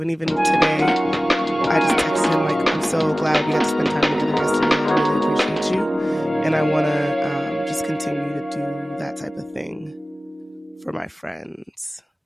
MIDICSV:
0, 0, Header, 1, 6, 480
1, 0, Start_track
1, 0, Key_signature, -6, "minor"
1, 0, Tempo, 340909
1, 391, Time_signature, 4, 2, 24, 8
1, 15713, End_track
2, 0, Start_track
2, 0, Title_t, "Flute"
2, 0, Program_c, 0, 73
2, 513, Note_on_c, 0, 80, 96
2, 1088, Note_off_c, 0, 80, 0
2, 1110, Note_on_c, 0, 78, 83
2, 1472, Note_off_c, 0, 78, 0
2, 2431, Note_on_c, 0, 80, 95
2, 2912, Note_off_c, 0, 80, 0
2, 15713, End_track
3, 0, Start_track
3, 0, Title_t, "Analog synth pad"
3, 0, Program_c, 1, 89
3, 390, Note_on_c, 1, 85, 85
3, 391, Note_on_c, 1, 77, 81
3, 3955, Note_off_c, 1, 85, 0
3, 3956, Note_off_c, 1, 77, 0
3, 3991, Note_on_c, 1, 59, 77
3, 3992, Note_on_c, 1, 82, 84
3, 8031, Note_off_c, 1, 59, 0
3, 8031, Note_off_c, 1, 82, 0
3, 8070, Note_on_c, 1, 73, 78
3, 8072, Note_on_c, 1, 77, 74
3, 12546, Note_off_c, 1, 73, 0
3, 12548, Note_off_c, 1, 77, 0
3, 15713, End_track
4, 0, Start_track
4, 0, Title_t, "Tine electric piano"
4, 0, Program_c, 2, 4
4, 346, Note_on_c, 2, 54, 75
4, 370, Note_on_c, 2, 61, 71
4, 392, Note_on_c, 2, 63, 67
4, 414, Note_on_c, 2, 65, 71
4, 437, Note_on_c, 2, 70, 78
4, 652, Control_c, 2, 64, 127
4, 1051, Note_off_c, 2, 54, 0
4, 1068, Note_on_c, 2, 54, 73
4, 1072, Note_off_c, 2, 61, 0
4, 1083, Note_off_c, 2, 63, 0
4, 1091, Note_on_c, 2, 61, 67
4, 1095, Note_off_c, 2, 65, 0
4, 1106, Note_off_c, 2, 70, 0
4, 1114, Note_on_c, 2, 63, 67
4, 1136, Note_on_c, 2, 65, 72
4, 1160, Note_on_c, 2, 70, 85
4, 2249, Note_off_c, 2, 54, 0
4, 2266, Note_on_c, 2, 54, 92
4, 2273, Note_off_c, 2, 61, 0
4, 2284, Note_off_c, 2, 63, 0
4, 2288, Note_on_c, 2, 61, 88
4, 2295, Note_off_c, 2, 65, 0
4, 2307, Note_off_c, 2, 70, 0
4, 2312, Note_on_c, 2, 63, 90
4, 2335, Note_on_c, 2, 65, 87
4, 2356, Note_on_c, 2, 70, 100
4, 2967, Note_off_c, 2, 54, 0
4, 2984, Note_on_c, 2, 54, 94
4, 2992, Note_off_c, 2, 61, 0
4, 3003, Note_off_c, 2, 63, 0
4, 3007, Note_on_c, 2, 61, 91
4, 3015, Note_off_c, 2, 65, 0
4, 3026, Note_off_c, 2, 70, 0
4, 3028, Note_on_c, 2, 63, 88
4, 3052, Note_on_c, 2, 65, 87
4, 3075, Note_on_c, 2, 75, 101
4, 3954, Note_off_c, 2, 54, 0
4, 3965, Note_off_c, 2, 61, 0
4, 3976, Note_off_c, 2, 63, 0
4, 3987, Note_off_c, 2, 65, 0
4, 3999, Note_off_c, 2, 75, 0
4, 4011, Control_c, 2, 64, 0
4, 4185, Note_on_c, 2, 56, 76
4, 4207, Note_on_c, 2, 59, 70
4, 4230, Note_on_c, 2, 63, 69
4, 4253, Note_on_c, 2, 66, 68
4, 4276, Note_on_c, 2, 70, 83
4, 4284, Control_c, 2, 64, 127
4, 4888, Note_off_c, 2, 56, 0
4, 4905, Note_on_c, 2, 56, 75
4, 4911, Note_off_c, 2, 59, 0
4, 4923, Note_off_c, 2, 63, 0
4, 4930, Note_on_c, 2, 59, 70
4, 4934, Note_off_c, 2, 66, 0
4, 4945, Note_off_c, 2, 70, 0
4, 4951, Note_on_c, 2, 63, 69
4, 4975, Note_on_c, 2, 66, 71
4, 4997, Note_on_c, 2, 70, 85
4, 6087, Note_off_c, 2, 56, 0
4, 6104, Note_on_c, 2, 56, 95
4, 6109, Note_off_c, 2, 59, 0
4, 6123, Note_off_c, 2, 63, 0
4, 6126, Note_on_c, 2, 59, 86
4, 6135, Note_off_c, 2, 66, 0
4, 6146, Note_off_c, 2, 70, 0
4, 6149, Note_on_c, 2, 63, 88
4, 6172, Note_on_c, 2, 66, 90
4, 6195, Note_on_c, 2, 70, 107
4, 6808, Note_off_c, 2, 56, 0
4, 6825, Note_on_c, 2, 56, 101
4, 6830, Note_off_c, 2, 59, 0
4, 6842, Note_off_c, 2, 63, 0
4, 6847, Note_on_c, 2, 59, 89
4, 6853, Note_off_c, 2, 66, 0
4, 6865, Note_off_c, 2, 70, 0
4, 6871, Note_on_c, 2, 63, 93
4, 6892, Note_on_c, 2, 66, 88
4, 6915, Note_on_c, 2, 73, 106
4, 8002, Note_on_c, 2, 54, 82
4, 8020, Note_off_c, 2, 56, 0
4, 8031, Note_off_c, 2, 59, 0
4, 8035, Note_on_c, 2, 61, 75
4, 8043, Note_off_c, 2, 63, 0
4, 8054, Note_off_c, 2, 66, 0
4, 8065, Note_off_c, 2, 73, 0
4, 8069, Note_on_c, 2, 63, 74
4, 8090, Control_c, 2, 64, 0
4, 8103, Note_on_c, 2, 65, 77
4, 8138, Note_on_c, 2, 70, 86
4, 8322, Control_c, 2, 64, 127
4, 12478, Note_off_c, 2, 54, 0
4, 12512, Note_off_c, 2, 61, 0
4, 12545, Note_off_c, 2, 63, 0
4, 12580, Note_off_c, 2, 65, 0
4, 12614, Note_off_c, 2, 70, 0
4, 15452, Control_c, 2, 64, 0
4, 15713, End_track
5, 0, Start_track
5, 0, Title_t, "Detuned saw bass"
5, 0, Program_c, 3, 39
5, 392, Note_on_c, 3, 27, 103
5, 734, Note_off_c, 3, 27, 0
5, 755, Note_on_c, 3, 34, 84
5, 861, Note_off_c, 3, 34, 0
5, 1113, Note_on_c, 3, 27, 88
5, 1222, Note_off_c, 3, 27, 0
5, 1474, Note_on_c, 3, 27, 88
5, 1689, Note_off_c, 3, 27, 0
5, 1714, Note_on_c, 3, 27, 100
5, 1820, Note_off_c, 3, 27, 0
5, 1953, Note_on_c, 3, 27, 97
5, 2293, Note_off_c, 3, 27, 0
5, 2313, Note_on_c, 3, 27, 106
5, 2654, Note_off_c, 3, 27, 0
5, 2674, Note_on_c, 3, 34, 88
5, 2781, Note_off_c, 3, 34, 0
5, 3033, Note_on_c, 3, 27, 85
5, 3141, Note_off_c, 3, 27, 0
5, 3393, Note_on_c, 3, 27, 86
5, 3609, Note_off_c, 3, 27, 0
5, 3633, Note_on_c, 3, 27, 99
5, 3872, Note_on_c, 3, 32, 103
5, 3893, Note_off_c, 3, 27, 0
5, 4212, Note_off_c, 3, 32, 0
5, 4231, Note_on_c, 3, 32, 104
5, 4573, Note_off_c, 3, 32, 0
5, 4590, Note_on_c, 3, 27, 88
5, 4698, Note_off_c, 3, 27, 0
5, 4950, Note_on_c, 3, 32, 87
5, 5060, Note_off_c, 3, 32, 0
5, 5311, Note_on_c, 3, 32, 94
5, 5528, Note_off_c, 3, 32, 0
5, 5551, Note_on_c, 3, 32, 96
5, 5659, Note_off_c, 3, 32, 0
5, 5790, Note_on_c, 3, 32, 105
5, 6131, Note_off_c, 3, 32, 0
5, 6151, Note_on_c, 3, 32, 103
5, 6493, Note_off_c, 3, 32, 0
5, 6511, Note_on_c, 3, 27, 89
5, 6619, Note_off_c, 3, 27, 0
5, 6870, Note_on_c, 3, 32, 84
5, 6980, Note_off_c, 3, 32, 0
5, 7230, Note_on_c, 3, 32, 84
5, 7447, Note_off_c, 3, 32, 0
5, 7472, Note_on_c, 3, 32, 101
5, 7579, Note_off_c, 3, 32, 0
5, 7713, Note_on_c, 3, 32, 103
5, 8053, Note_off_c, 3, 32, 0
5, 8071, Note_on_c, 3, 27, 98
5, 9455, Note_off_c, 3, 27, 0
5, 15713, End_track
6, 0, Start_track
6, 0, Title_t, "Drums"
6, 392, Note_on_c, 9, 36, 114
6, 392, Note_on_c, 9, 42, 100
6, 513, Note_on_c, 9, 69, 27
6, 533, Note_off_c, 9, 36, 0
6, 533, Note_off_c, 9, 42, 0
6, 632, Note_off_c, 9, 69, 0
6, 632, Note_on_c, 9, 42, 73
6, 632, Note_on_c, 9, 69, 60
6, 753, Note_off_c, 9, 42, 0
6, 753, Note_on_c, 9, 42, 39
6, 772, Note_off_c, 9, 69, 0
6, 872, Note_off_c, 9, 42, 0
6, 872, Note_on_c, 9, 38, 116
6, 872, Note_on_c, 9, 42, 95
6, 1012, Note_off_c, 9, 38, 0
6, 1012, Note_off_c, 9, 42, 0
6, 1113, Note_on_c, 9, 42, 69
6, 1113, Note_on_c, 9, 69, 58
6, 1234, Note_on_c, 9, 40, 60
6, 1254, Note_off_c, 9, 42, 0
6, 1254, Note_off_c, 9, 69, 0
6, 1353, Note_on_c, 9, 42, 95
6, 1353, Note_on_c, 9, 69, 28
6, 1375, Note_off_c, 9, 40, 0
6, 1493, Note_off_c, 9, 42, 0
6, 1493, Note_off_c, 9, 69, 0
6, 1591, Note_on_c, 9, 36, 106
6, 1592, Note_on_c, 9, 38, 37
6, 1592, Note_on_c, 9, 42, 69
6, 1592, Note_on_c, 9, 69, 62
6, 1732, Note_off_c, 9, 36, 0
6, 1733, Note_off_c, 9, 38, 0
6, 1733, Note_off_c, 9, 42, 0
6, 1733, Note_off_c, 9, 69, 0
6, 1831, Note_on_c, 9, 38, 121
6, 1831, Note_on_c, 9, 42, 94
6, 1953, Note_off_c, 9, 42, 0
6, 1953, Note_on_c, 9, 42, 38
6, 1972, Note_off_c, 9, 38, 0
6, 2072, Note_off_c, 9, 42, 0
6, 2072, Note_on_c, 9, 42, 69
6, 2072, Note_on_c, 9, 69, 56
6, 2213, Note_off_c, 9, 42, 0
6, 2213, Note_off_c, 9, 69, 0
6, 2311, Note_on_c, 9, 36, 119
6, 2311, Note_on_c, 9, 42, 95
6, 2432, Note_on_c, 9, 69, 26
6, 2452, Note_off_c, 9, 36, 0
6, 2452, Note_off_c, 9, 42, 0
6, 2550, Note_off_c, 9, 69, 0
6, 2550, Note_on_c, 9, 42, 67
6, 2550, Note_on_c, 9, 69, 60
6, 2671, Note_off_c, 9, 42, 0
6, 2671, Note_on_c, 9, 40, 57
6, 2671, Note_on_c, 9, 42, 39
6, 2691, Note_off_c, 9, 69, 0
6, 2789, Note_off_c, 9, 42, 0
6, 2789, Note_on_c, 9, 38, 120
6, 2789, Note_on_c, 9, 42, 91
6, 2812, Note_off_c, 9, 40, 0
6, 2930, Note_off_c, 9, 38, 0
6, 2930, Note_off_c, 9, 42, 0
6, 3031, Note_on_c, 9, 42, 66
6, 3031, Note_on_c, 9, 69, 58
6, 3151, Note_on_c, 9, 40, 59
6, 3172, Note_off_c, 9, 42, 0
6, 3172, Note_off_c, 9, 69, 0
6, 3270, Note_on_c, 9, 42, 89
6, 3270, Note_on_c, 9, 69, 28
6, 3292, Note_off_c, 9, 40, 0
6, 3411, Note_off_c, 9, 42, 0
6, 3411, Note_off_c, 9, 69, 0
6, 3511, Note_on_c, 9, 42, 69
6, 3511, Note_on_c, 9, 69, 57
6, 3651, Note_off_c, 9, 42, 0
6, 3651, Note_off_c, 9, 69, 0
6, 3750, Note_on_c, 9, 38, 126
6, 3750, Note_on_c, 9, 42, 92
6, 3871, Note_off_c, 9, 42, 0
6, 3871, Note_on_c, 9, 42, 37
6, 3872, Note_on_c, 9, 36, 107
6, 3891, Note_off_c, 9, 38, 0
6, 3990, Note_off_c, 9, 42, 0
6, 3990, Note_on_c, 9, 40, 36
6, 3990, Note_on_c, 9, 42, 63
6, 3990, Note_on_c, 9, 69, 55
6, 4013, Note_off_c, 9, 36, 0
6, 4131, Note_off_c, 9, 40, 0
6, 4131, Note_off_c, 9, 42, 0
6, 4131, Note_off_c, 9, 69, 0
6, 4230, Note_on_c, 9, 36, 117
6, 4230, Note_on_c, 9, 42, 93
6, 4352, Note_on_c, 9, 69, 25
6, 4371, Note_off_c, 9, 36, 0
6, 4371, Note_off_c, 9, 42, 0
6, 4471, Note_off_c, 9, 69, 0
6, 4471, Note_on_c, 9, 42, 65
6, 4471, Note_on_c, 9, 69, 57
6, 4592, Note_off_c, 9, 42, 0
6, 4592, Note_on_c, 9, 42, 38
6, 4612, Note_off_c, 9, 69, 0
6, 4711, Note_off_c, 9, 42, 0
6, 4711, Note_on_c, 9, 38, 126
6, 4711, Note_on_c, 9, 42, 96
6, 4851, Note_off_c, 9, 38, 0
6, 4851, Note_off_c, 9, 42, 0
6, 4951, Note_on_c, 9, 42, 66
6, 4951, Note_on_c, 9, 69, 57
6, 5072, Note_on_c, 9, 40, 59
6, 5091, Note_off_c, 9, 42, 0
6, 5091, Note_off_c, 9, 69, 0
6, 5190, Note_on_c, 9, 42, 86
6, 5190, Note_on_c, 9, 69, 26
6, 5213, Note_off_c, 9, 40, 0
6, 5331, Note_off_c, 9, 42, 0
6, 5331, Note_off_c, 9, 69, 0
6, 5430, Note_on_c, 9, 36, 109
6, 5430, Note_on_c, 9, 38, 40
6, 5430, Note_on_c, 9, 42, 62
6, 5430, Note_on_c, 9, 69, 58
6, 5571, Note_off_c, 9, 36, 0
6, 5571, Note_off_c, 9, 38, 0
6, 5571, Note_off_c, 9, 42, 0
6, 5571, Note_off_c, 9, 69, 0
6, 5669, Note_on_c, 9, 38, 127
6, 5669, Note_on_c, 9, 42, 93
6, 5791, Note_off_c, 9, 42, 0
6, 5791, Note_on_c, 9, 42, 35
6, 5810, Note_off_c, 9, 38, 0
6, 5910, Note_off_c, 9, 42, 0
6, 5910, Note_on_c, 9, 42, 64
6, 5910, Note_on_c, 9, 69, 56
6, 6051, Note_off_c, 9, 42, 0
6, 6051, Note_off_c, 9, 69, 0
6, 6151, Note_on_c, 9, 36, 122
6, 6151, Note_on_c, 9, 42, 90
6, 6274, Note_on_c, 9, 69, 24
6, 6291, Note_off_c, 9, 42, 0
6, 6292, Note_off_c, 9, 36, 0
6, 6392, Note_off_c, 9, 69, 0
6, 6392, Note_on_c, 9, 42, 66
6, 6392, Note_on_c, 9, 69, 60
6, 6512, Note_off_c, 9, 42, 0
6, 6512, Note_on_c, 9, 40, 57
6, 6512, Note_on_c, 9, 42, 36
6, 6533, Note_off_c, 9, 69, 0
6, 6631, Note_off_c, 9, 42, 0
6, 6631, Note_on_c, 9, 38, 123
6, 6631, Note_on_c, 9, 42, 89
6, 6653, Note_off_c, 9, 40, 0
6, 6772, Note_off_c, 9, 38, 0
6, 6772, Note_off_c, 9, 42, 0
6, 6873, Note_on_c, 9, 42, 62
6, 6873, Note_on_c, 9, 69, 57
6, 6994, Note_on_c, 9, 40, 57
6, 7014, Note_off_c, 9, 42, 0
6, 7014, Note_off_c, 9, 69, 0
6, 7113, Note_on_c, 9, 42, 88
6, 7113, Note_on_c, 9, 69, 27
6, 7135, Note_off_c, 9, 40, 0
6, 7254, Note_off_c, 9, 42, 0
6, 7254, Note_off_c, 9, 69, 0
6, 7352, Note_on_c, 9, 42, 60
6, 7352, Note_on_c, 9, 69, 59
6, 7493, Note_off_c, 9, 42, 0
6, 7493, Note_off_c, 9, 69, 0
6, 7593, Note_on_c, 9, 38, 121
6, 7593, Note_on_c, 9, 42, 90
6, 7712, Note_on_c, 9, 36, 105
6, 7714, Note_off_c, 9, 42, 0
6, 7714, Note_on_c, 9, 42, 34
6, 7733, Note_off_c, 9, 38, 0
6, 7833, Note_off_c, 9, 42, 0
6, 7833, Note_on_c, 9, 40, 36
6, 7833, Note_on_c, 9, 42, 63
6, 7833, Note_on_c, 9, 69, 57
6, 7853, Note_off_c, 9, 36, 0
6, 7955, Note_off_c, 9, 42, 0
6, 7955, Note_on_c, 9, 42, 36
6, 7974, Note_off_c, 9, 40, 0
6, 7974, Note_off_c, 9, 69, 0
6, 8071, Note_on_c, 9, 36, 113
6, 8095, Note_off_c, 9, 42, 0
6, 8212, Note_off_c, 9, 36, 0
6, 15713, End_track
0, 0, End_of_file